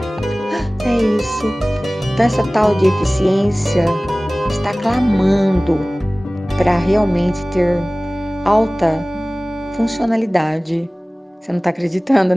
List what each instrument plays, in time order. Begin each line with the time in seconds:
Already playing: nylon-string guitar D#3, accordion F4
0.00 nylon-string guitar D#4 G#4 C5, bouzouki G#4
0.17 upright bass G#1, nylon-string guitar G#3
0.21 accordion G#4, bouzouki B4
0.38 nylon-string guitar D#4 G#4 C5
0.59 upright bass G1, nylon-string guitar G3
0.80 nylon-string guitar D4 G4 B4, accordion C5, bouzouki D#5
0.99 nylon-string guitar D4 G4 B4, accordion B4, bouzouki D5
1.19 upright bass D2, nylon-string guitar D3, accordion G4, bouzouki C5
1.40 nylon-string guitar D4 G4 B4, accordion B4, bouzouki D5
1.60 upright bass G1, nylon-string guitar G3, accordion B4, bouzouki D#5
1.82 nylon-string guitar D4 G4 B4, accordion B4, bouzouki D5
2.01 upright bass C2, nylon-string guitar C3, accordion G4, bouzouki D5
2.22 nylon-string guitar C4 D#4 G4
2.32 accordion G#4, bouzouki C5
2.43 nylon-string guitar C4 D#4 G4, accordion F4, bouzouki G#4
2.62 upright bass G2, nylon-string guitar G3, accordion G4, bouzouki B4
2.83 nylon-string guitar C4 D#4 G4, accordion G#4, bouzouki C5
3.03 upright bass C2, nylon-string guitar C3, accordion G4, bouzouki D5
3.23 nylon-string guitar C4 D#4 G4
3.43 upright bass G#1, nylon-string guitar G#3
3.65 nylon-string guitar D#4 G#4 C5, accordion B4, bouzouki D5
3.84 nylon-string guitar D#4 G#4 C5, accordion G#4, bouzouki C5
4.03 upright bass D#2, nylon-string guitar D#3
4.08 accordion G#4, bouzouki B4
4.27 nylon-string guitar D#4 G#4 C5, accordion G#4, bouzouki C5
4.45 upright bass G#1, nylon-string guitar G#3
4.50 accordion G#4, bouzouki D5
4.69 nylon-string guitar D#4 G#4 C5, accordion G#4
4.73 accordion G4, bouzouki B4 C5
4.81 accordion F4, bouzouki G#4
4.88 upright bass G1, nylon-string guitar G3, accordion D4
4.93 bouzouki G4
5.12 nylon-string guitar D4 G4 B4
5.34 nylon-string guitar D4 G4 B4
5.54 upright bass D2, nylon-string guitar D3
5.79 nylon-string guitar D4 G4 B4
6.00 upright bass G1, nylon-string guitar G3
6.24 nylon-string guitar D4 G4 B4
6.35 nylon-string guitar G2
6.42 nylon-string guitar D3
6.48 upright bass G1, nylon-string guitar G3, accordion D4, bouzouki G4
6.57 nylon-string guitar B3
6.65 nylon-string guitar D4